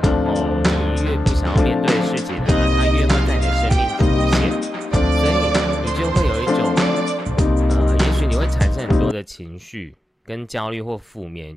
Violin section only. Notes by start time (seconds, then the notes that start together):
2.48 D#5 D#6
3.09 F5 F6
3.28 D#5 D#6
3.41 F5 F6
3.70 G4 G5
4.02 D#5 D#6
4.92 D5 D6
5.85 C5 C6
6.77 D5 D6